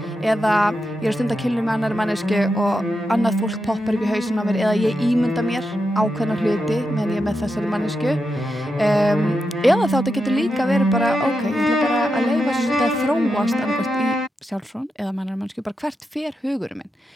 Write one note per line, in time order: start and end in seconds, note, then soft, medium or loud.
0.02 0.17 F3 medium
0.16 0.46 D#3 medium
0.45 0.74 F3 medium
0.74 1.04 D#3 medium
1.02 1.32 D3 medium
1.33 1.63 C3 medium
1.62 1.92 D3 medium
1.92 2.22 F3 medium
2.22 2.52 G3 medium
2.51 2.81 G#3 medium
2.80 3.10 F3 medium
3.10 3.39 G3 medium
3.39 3.68 G#3 medium
3.68 3.97 A3 medium
3.98 4.26 B3 medium
4.26 4.40 A3 medium
4.41 4.54 G3 medium
4.55 4.84 F#3 medium
4.84 5.13 D3 medium
5.14 5.42 E3 medium
5.43 5.71 F3 medium
5.72 6.00 G3 medium
6.01 6.15 D3 medium
6.15 6.29 D#3 medium
6.30 6.59 F3 medium
6.58 6.89 D#3 medium
6.89 7.05 D3 medium
7.04 7.20 F3 medium
7.21 7.50 D#2 medium
7.51 7.79 F3 medium
7.80 8.08 D#3 medium
8.09 8.37 D3 medium
8.36 8.66 C3 medium
8.66 8.96 D3 medium
8.95 9.24 D#3 medium
9.24 9.50 F3 medium
9.52 9.66 F3 medium
9.67 10.10 G3 medium
10.10 10.38 G#3 medium
10.39 10.53 A#3 medium
10.52 10.66 C4 medium
10.65 10.94 G3 medium
10.95 11.24 D4 medium
11.26 11.40 C4 medium
11.40 11.54 A#3 medium
11.53 11.82 D#4 medium
11.82 12.11 D4 medium
12.11 12.26 C4 medium
12.24 12.40 A#3 medium
12.39 12.70 C4 loud
12.69 12.98 D4 loud
12.96 13.12 C4 medium
13.13 13.27 A#3 medium
13.26 13.41 G#3 medium
13.39 13.54 A#3 medium
13.52 13.68 C4 medium
13.67 13.83 D4 medium
13.82 14.28 C4 loud